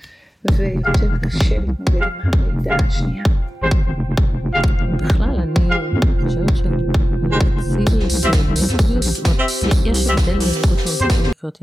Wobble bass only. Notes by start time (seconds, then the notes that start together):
0.48 F1
0.84 F1
1.31 G#1
1.41 C2
2.23 F2
2.46 F1
2.92 F1
3.61 G#1
3.94 F1
4.17 F1
4.54 F1
5.00 G#1
5.10 C2
5.92 F2
6.15 F1
6.61 F1
6.84 F1
7.08 F1
7.41 F1
7.64 F1
7.87 C2
8.23 C2
8.69 E2
8.79 A#1
9.61 C2
9.84 C2
10.30 C2
11.00 E2